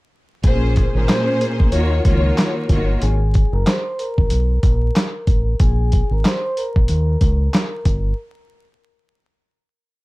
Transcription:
0.44 0.85 A#1 loud
0.44 0.91 A#2 medium
0.44 0.91 A#3 medium
0.44 0.92 C#4 medium
0.44 0.92 G#4 medium
0.44 0.92 C5 loud
0.44 0.92 G#5 medium
0.44 kick loud
0.44 closed hi-hat medium
0.76 kick medium
0.76 closed hi-hat medium
0.95 1.06 G#1 medium
0.95 1.73 A#2 medium
0.95 1.71 A#3 medium
0.95 1.73 C#4 medium
0.95 1.73 G#4 medium
0.95 1.08 A#4 medium
0.95 1.73 C5 loud
1.08 1.25 C5 medium
1.08 1.25 C6 medium
1.08 snare loud
1.08 clap medium
1.08 closed hi-hat medium
1.26 1.39 C5 medium
1.26 1.39 C6 medium
1.40 2.97 A#4 medium
1.40 2.98 A#5 medium
1.40 closed hi-hat medium
1.60 1.71 A#1 medium
1.60 kick medium
1.72 1.99 D#2 loud
1.72 2.03 D#3 medium
1.72 2.03 A#3 medium
1.72 2.03 F4 medium
1.72 2.03 F#4 medium
1.72 2.03 C#5 loud
1.72 closed hi-hat medium
2.05 2.31 C#2 loud
2.05 2.66 D#3 medium
2.05 2.66 A#3 medium
2.05 2.66 F4 medium
2.05 2.66 F#4 medium
2.05 2.66 C#5 loud
2.05 kick medium
2.05 closed hi-hat medium
2.38 snare loud
2.38 clap medium
2.38 closed hi-hat loud
2.69 2.96 G1 medium
2.69 3.01 D#3 medium
2.69 3.01 A#3 medium
2.69 3.01 F4 medium
2.69 3.01 F#4 medium
2.69 3.01 C#5 medium
2.69 kick medium
2.69 closed hi-hat medium
3.02 3.43 G#1 loud
3.02 3.49 G#4 medium
3.02 3.50 G#5 medium
3.02 closed hi-hat medium
3.34 kick medium
3.34 closed hi-hat medium
3.53 3.64 F#1 medium
3.53 3.65 A#4 medium
3.53 3.66 A#5 medium
3.66 3.83 C5 medium
3.66 3.83 C6 medium
3.66 snare loud
3.66 clap medium
3.66 closed hi-hat medium
3.85 3.97 C5 medium
3.85 3.98 C6 medium
3.99 5.56 A#4 medium
3.99 5.56 A#5 medium
3.99 closed hi-hat medium
4.18 4.29 G#1 medium
4.18 kick medium
4.30 4.57 B1 loud
4.30 closed hi-hat medium
4.63 4.89 A#1 medium
4.63 kick medium
4.63 closed hi-hat medium
4.96 snare loud
4.96 clap medium
4.96 closed hi-hat loud
5.27 5.54 A1 medium
5.27 kick medium
5.27 closed hi-hat medium
5.60 6.01 A#1 loud
5.60 6.07 G#4 medium
5.60 6.08 G#5 medium
5.60 kick loud
5.60 closed hi-hat medium
5.92 kick loud
5.92 closed hi-hat medium
6.11 6.22 G#1 medium
6.11 6.24 A#4 medium
6.11 6.24 A#5 medium
6.25 6.41 C5 medium
6.25 6.42 C6 medium
6.25 snare loud
6.25 clap medium
6.25 closed hi-hat medium
6.44 6.56 C5 medium
6.44 6.57 C6 medium
6.57 8.14 A#4 medium
6.57 8.15 A#5 medium
6.57 closed hi-hat medium
6.76 6.87 A#1 medium
6.76 kick medium
6.88 7.15 D#2 loud
6.88 closed hi-hat medium
7.21 7.47 C#2 loud
7.21 kick medium
7.21 closed hi-hat medium
7.54 snare loud
7.54 clap medium
7.54 closed hi-hat loud
7.85 8.12 G1 medium
7.85 kick medium
7.85 closed hi-hat medium

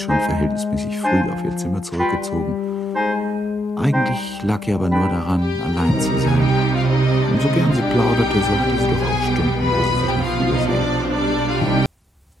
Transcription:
0.09 1.05 G#3 medium
0.09 0.26 D#4 medium
0.09 0.25 C5 medium
0.09 0.31 G#5 medium
1.04 1.83 F3 medium
1.04 1.21 D4 medium
1.04 1.21 C5 medium
1.04 1.26 G#5 medium
1.99 2.94 G3 medium
1.99 2.16 F4 medium
1.99 2.16 B4 medium
1.99 2.22 G5 medium
2.95 3.92 G#3 medium
2.95 3.12 D#4 soft
2.95 3.12 C5 medium
2.95 3.18 G#5 medium
3.93 5.66 G3 soft
3.93 4.10 D#4 medium
3.93 4.10 C5 soft
3.93 4.16 G5 soft
4.91 5.08 D4 soft
4.91 5.09 B4 soft
4.91 5.15 G5 soft
5.40 5.75 G4 medium
5.40 5.75 G5 medium
5.77 6.24 A#4 medium
5.77 6.26 A#5 medium
5.89 7.78 C2 medium
5.89 6.57 C3 medium
5.89 7.77 C3 soft
5.89 6.34 G3 soft
5.89 6.06 C4 soft
5.89 6.06 D#4 soft
5.89 6.82 D#4 medium
6.25 6.37 G#4 medium
6.25 6.38 G#5 medium
6.36 7.32 G3 medium
6.36 6.73 G4 medium
6.36 6.74 G5 medium
6.74 6.86 F4 medium
6.74 6.87 F5 medium
6.85 7.02 C4 soft
6.85 7.33 C4 soft
6.85 7.02 D#4 medium
6.85 7.22 D#4 medium
6.85 7.22 D#5 medium
7.21 7.34 D4 soft
7.21 7.35 D5 medium
7.33 7.81 G#3 soft
7.33 7.81 C4 medium
7.33 7.69 D#4 medium
7.33 7.69 D#5 medium
7.70 7.81 F4 medium
7.70 7.81 F5 medium
7.81 11.58 B1 medium
7.81 11.58 B2 medium
7.81 7.98 G3 soft
7.81 8.75 G3 medium
7.81 7.98 D4 medium
7.81 8.05 D4 medium
7.81 8.98 G4 medium
7.81 9.01 G5 medium
8.05 8.29 D#4 soft
8.29 8.53 D4 medium
8.54 8.77 C4 soft
8.77 8.85 G3 soft
8.77 8.94 G3 medium
8.77 9.24 B3 soft
8.77 8.93 D4 soft
9.01 9.09 F3 medium
9.01 9.25 G#4 medium
9.01 9.25 G#5 medium
9.25 9.71 G3 soft
9.25 10.64 B3 medium
9.25 9.61 G4 medium
9.25 9.61 G5 medium
9.59 10.07 B4 medium
9.59 10.08 B5 medium
9.72 9.89 G3 medium
9.72 9.80 G3 medium
9.72 9.89 F4 medium
9.96 10.18 F3 medium
10.07 10.12 G4 medium
10.07 10.21 G5 medium
10.20 11.13 F3 medium
10.20 10.54 F4 medium
10.20 10.55 F5 medium
10.55 10.67 D#4 medium
10.55 10.68 D#5 medium
10.66 10.83 G3 medium
10.66 11.86 D4 medium
10.66 11.03 D4 medium
10.66 10.83 F4 medium
10.66 11.02 D5 medium
11.02 11.07 C4 medium
11.02 11.15 C5 medium
11.14 11.61 G3 medium
11.14 11.49 D4 medium
11.14 11.50 D5 medium
11.49 11.61 F4 medium
11.49 11.62 F5 medium
11.60 11.86 C2 medium
11.60 11.86 C3 medium
11.60 11.86 G3 medium
11.60 11.79 G3 medium
11.60 11.79 D#4 medium
11.60 11.86 G4 medium
11.60 11.86 G5 medium

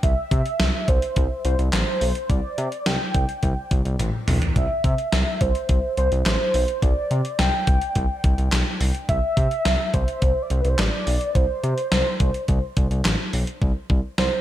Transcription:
0.03 0.14 C2 loud
0.03 0.90 E5 loud
0.03 kick loud
0.03 closed hi-hat medium
0.31 0.42 C3 loud
0.31 kick medium
0.31 closed hi-hat medium
0.46 closed hi-hat medium
0.60 0.70 C2 loud
0.60 snare loud
0.60 closed hi-hat medium
0.88 0.99 C2 loud
0.88 1.44 C5 medium
0.88 kick loud
0.88 closed hi-hat medium
1.02 closed hi-hat medium
1.16 1.27 C2 loud
1.16 kick medium
1.16 closed hi-hat medium
1.45 1.55 C2 loud
1.45 1.57 C5 medium
1.45 closed hi-hat medium
1.59 1.69 C2 loud
1.59 closed hi-hat soft
1.73 1.84 A1 loud
1.73 2.31 C5 loud
1.73 snare loud
1.73 clap medium
1.73 closed hi-hat medium
2.01 2.12 B1 loud
2.01 open hi-hat medium
2.15 closed hi-hat medium
2.30 2.40 C2 loud
2.30 2.88 D5 loud
2.30 kick loud
2.30 closed hi-hat medium
2.58 2.69 C3 loud
2.58 closed hi-hat medium
2.72 closed hi-hat medium
2.86 2.97 C2 loud
2.86 3.71 G5 loud
2.86 snare loud
2.86 closed hi-hat medium
3.14 3.25 C2 loud
3.14 kick loud
3.14 closed hi-hat medium
3.29 closed hi-hat medium
3.43 3.54 C2 loud
3.43 kick medium
3.43 closed hi-hat medium
3.71 3.82 C2 loud
3.71 kick medium
3.71 closed hi-hat medium
3.85 3.96 C2 loud
3.85 closed hi-hat medium
3.99 4.10 A1 loud
3.99 closed hi-hat medium
3.99 high tom medium
4.28 4.38 B1 loud
4.28 mid tom loud
4.28 open hi-hat medium
4.42 closed hi-hat medium
4.42 floor tom loud
4.56 4.67 C2 loud
4.56 5.43 E5 loud
4.56 kick loud
4.56 closed hi-hat medium
4.84 4.95 C3 loud
4.84 kick medium
4.84 closed hi-hat medium
4.98 closed hi-hat medium
5.12 5.23 C2 loud
5.12 snare loud
5.12 closed hi-hat medium
5.41 5.52 C2 loud
5.41 5.97 C5 medium
5.41 kick loud
5.41 closed hi-hat medium
5.55 closed hi-hat medium
5.69 5.80 C2 loud
5.69 kick medium
5.69 closed hi-hat medium
5.97 6.08 C2 loud
5.97 6.10 C5 medium
5.97 closed hi-hat medium
6.12 6.22 C2 loud
6.12 closed hi-hat soft
6.26 6.37 A1 loud
6.26 6.84 C5 loud
6.26 snare loud
6.26 clap medium
6.26 closed hi-hat medium
6.54 6.65 B1 loud
6.54 open hi-hat medium
6.68 closed hi-hat medium
6.82 6.93 C2 loud
6.82 7.39 D5 loud
6.82 kick loud
6.82 closed hi-hat medium
7.11 7.21 C3 loud
7.11 closed hi-hat medium
7.25 closed hi-hat medium
7.39 7.50 C2 loud
7.39 8.20 G5 loud
7.39 snare loud
7.39 closed hi-hat medium
7.67 7.78 C2 loud
7.67 kick loud
7.67 closed hi-hat medium
7.82 closed hi-hat medium
7.95 8.06 C2 loud
7.95 kick medium
7.95 closed hi-hat medium
8.24 8.35 C2 loud
8.24 kick medium
8.24 closed hi-hat medium
8.38 8.49 C2 loud
8.38 closed hi-hat medium
8.52 8.63 B1 loud
8.52 snare loud
8.52 clap loud
8.52 closed hi-hat medium
8.81 8.91 C2 loud
8.81 open hi-hat medium
8.95 closed hi-hat medium
9.09 9.20 C2 loud
9.09 9.95 E5 loud
9.09 kick loud
9.09 closed hi-hat medium
9.37 9.48 C3 loud
9.37 kick medium
9.37 closed hi-hat medium
9.51 closed hi-hat medium
9.65 9.76 C2 loud
9.65 snare loud
9.65 closed hi-hat medium
9.94 10.04 C2 loud
9.94 10.44 C5 loud
9.94 kick loud
9.94 closed hi-hat medium
10.08 closed hi-hat medium
10.22 10.33 C2 loud
10.22 kick medium
10.22 closed hi-hat medium
10.42 10.53 D5 medium
10.50 10.61 C2 loud
10.50 10.62 C5 medium
10.50 closed hi-hat medium
10.61 10.75 C2 loud
10.61 10.71 B4 medium
10.65 closed hi-hat medium
10.70 10.80 C5 medium
10.79 10.89 A1 loud
10.79 11.37 D5 loud
10.79 snare loud
10.79 clap medium
10.79 closed hi-hat medium
11.07 11.18 B1 loud
11.07 open hi-hat medium
11.21 closed hi-hat medium
11.35 11.46 C2 loud
11.35 13.05 C5 loud
11.35 kick loud
11.35 closed hi-hat medium
11.63 11.74 C3 loud
11.63 closed hi-hat medium
11.78 closed hi-hat medium
11.92 12.03 C2 loud
11.92 snare loud
11.92 closed hi-hat medium
12.20 12.31 C2 loud
12.20 kick loud
12.20 closed hi-hat medium
12.34 closed hi-hat medium
12.48 12.59 C2 loud
12.48 kick medium
12.48 closed hi-hat medium
12.77 12.88 C2 loud
12.77 kick loud
12.77 closed hi-hat medium
12.91 13.02 C2 loud
12.91 closed hi-hat medium
13.05 13.16 A1 medium
13.05 snare loud
13.05 clap loud
13.05 closed hi-hat medium
13.33 13.44 B1 medium
13.33 open hi-hat medium
13.47 closed hi-hat medium
13.62 13.72 C2 loud
13.62 kick loud
13.90 14.01 C2 medium
13.90 kick medium
14.18 14.29 C2 loud
14.18 14.40 C5 loud
14.18 snare loud

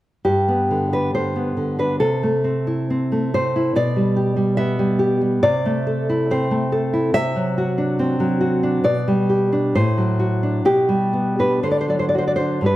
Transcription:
0.25 1.96 G2 medium
0.25 0.89 G4 medium
0.48 1.34 B3 soft
0.71 1.13 D3 soft
0.92 1.77 D4 soft
0.92 1.14 B4 medium
1.14 1.56 D3 soft
1.14 1.76 C5 medium
1.36 2.00 B3 soft
1.57 2.00 D3 soft
1.79 2.00 D4 soft
1.79 2.00 B4 medium
2.00 3.72 C3 medium
2.00 3.29 A4 medium
2.23 3.11 A3 soft
2.44 2.89 C4 soft
2.67 3.55 E4 soft
2.90 3.33 C4 soft
3.12 3.76 A3 soft
3.34 3.76 C4 soft
3.34 3.75 C5 medium
3.56 3.76 E4 soft
3.76 5.38 B2 medium
3.76 4.55 D5 medium
3.96 4.35 G3 soft
4.16 4.98 G4 soft
4.36 4.78 G3 soft
4.57 5.42 B3 soft
4.57 5.39 E5 medium
4.79 5.20 G3 soft
4.99 5.42 G4 soft
5.21 5.43 G3 soft
5.43 7.10 C3 medium
5.43 6.26 D5 medium
5.66 6.50 A3 medium
5.87 6.71 A4 medium
6.09 6.92 E4 medium
6.31 7.15 C4 soft
6.31 6.71 C5 medium
6.51 7.14 A3 soft
6.72 7.14 A4 medium
6.93 7.14 E4 medium
7.14 8.81 C3 medium
7.14 8.81 E5 loud
7.36 8.19 F#3 soft
7.58 8.39 F#4 medium
7.78 8.62 D4 medium
7.99 8.85 C4 medium
8.20 8.85 F#3 soft
8.41 8.85 F#4 medium
8.63 8.85 D4 soft
8.84 9.71 B2 medium
8.84 9.71 D5 medium
9.08 9.75 G3 soft
9.29 9.74 G4 soft
9.52 9.75 D4 medium
9.75 10.62 A2 medium
9.75 10.61 C5 medium
9.97 10.65 F#3 soft
10.19 10.65 F#4 soft
10.43 10.65 D4 soft
10.65 11.60 B2 medium
10.65 11.35 G4 medium
10.89 11.63 G3 soft
11.13 11.63 B3 soft
11.39 11.64 D4 soft
11.39 11.63 B4 medium
11.63 12.63 D3 medium
11.63 11.71 C5 medium
11.71 11.80 D5 medium
11.81 11.89 C5 medium
11.88 12.66 F#3 soft
11.88 11.99 D5 medium
11.99 12.08 C5 medium
12.09 12.18 D5 medium
12.15 12.64 F#4 soft
12.15 12.27 C5 medium
12.28 12.35 D5 medium
12.36 12.65 C5 medium
12.40 12.62 D4 soft
12.61 12.76 G2 soft
12.61 12.76 G3 soft
12.61 12.76 D4 soft
12.66 12.76 B4 medium

